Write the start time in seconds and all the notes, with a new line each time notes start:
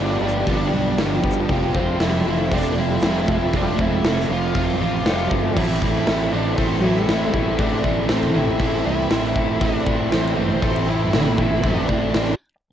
Already playing: G1 G2 D3 F3 G3 B3 D4 G4 D5 G5 B5
0.00 B3 F4
0.21 G1 G2 D3 F3 G3 B3 D4 F4 G4
0.47 G1 G2 D3 F3 G3 B3 D4 F4 G4, kick, open hi-hat
0.73 B1 G2 D3 F3 G3 B3 D4 F4 G4
0.98 G1 G2 D3 F3 G3 B3 D4 F4 G4, snare, open hi-hat
1.23 G1 G2 D3 F3 G3 B3 D4 G4, kick
1.49 F1 F2 C3 F3 A3 C4 F4 A4 E5 C6, kick, open hi-hat
1.75 F1 F2 C3 F3 A3 C4 F4, kick
2.00 F1 F2 C3 F3 A3 C4 E4 F4, snare, open hi-hat
2.26 F1 F2 C3 F3 A3 C4 F4
2.51 F1 F2 C3 F3 A3 C4 D4 F4, kick, open hi-hat
2.78 F2 C3 F3 A3 C4 E4 F4
3.01 F1 F2 C3 F3 A3 C4 F4, snare, open hi-hat
3.05 F3
3.27 F1 F2 C3 F3 A3 C4 E4 F4, kick
3.52 F1 F2 C3 F3 A3 C4 D4 F4 D6, kick, open hi-hat
3.79 F1 F2 C3 F3 A3 C4 E4 F4, kick
4.04 F1 F2 C3 F3 A3 C4 F4, snare, open hi-hat
4.29 F1 F2 C3 F3 A3 C4 F4
4.55 F1 F2 C3 F3 A3 C4 F4, kick, open hi-hat
4.80 A1 F2 C3 F3 A3 C4 F4
5.04 F1 F2 C3 F3 A3 C4 F4, snare, open hi-hat
5.30 G1 F2 C3 E3 F3 A3 C4 F4, kick
5.56 A1 A2 E3 A3 C4 E4 E5 G5 C6, kick, crash
5.82 A1 A2 E3 A3 C4 E4, kick
6.07 A1 A2 E3 A3 C4 E4, snare, open hi-hat
6.33 A1 A2 E3 A3 C4 D4 E4
6.58 A1 A2 E3 A3 C4 E4, kick, open hi-hat
6.83 A2 E3 A3 C4 E4
7.07 A1 A2 E3 A3 C4 E4, snare, open hi-hat
7.33 A1 A2 E3 A3 C4 E4, kick
7.59 A1 A2 E3 A3 C4 D4 E4, kick, open hi-hat
7.84 A1 A2 E3 A3 C4 E4, kick
8.09 A1 A2 E3 A3 C4 E4, snare, open hi-hat
8.34 A1 A2 E3 A3 C4 E4
8.59 A1 A2 E3 A3 C4 E4, kick, open hi-hat
8.86 C2 A2 E3 A3 C4 E4
9.09 A1 A2 E3 A3 C4 E4, snare, open hi-hat
9.36 A1 A2 E3 A3 C4 E4, kick
9.60 A1 A2 E3 A3 C4 D4 E4, kick, open hi-hat
9.86 A1 A2 E3 A3 C4 E4, kick
10.11 A1 A2 E3 A3 C4 E4, snare, open hi-hat
10.36 A1 A2 E3 A3 C4 E4
10.62 A1 A2 E3 A3 C4 E4, kick, open hi-hat
10.88 A2 E3 A3 C4 E4
11.12 A1 A2 E3 A3 C4 E4, snare, open hi-hat
11.38 A1 A2 E3 A3 C4 E4, kick
11.63 A1 A2 E3 A3 C4 D4 E4, kick, open hi-hat
11.88 A1 A2 E3 A3 C4 E4, kick
12.14 A1 A2 E3 A3 C4 E4, snare, open hi-hat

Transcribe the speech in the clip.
til en, en Mm. til en, ikke? Og det kan man jo også se, der er så mange, der går fra hinanden, ikke? Så Ja. der ligger jo noget bag det. Det gør der. Så jo. Men jeg er meget åben om det. Ja.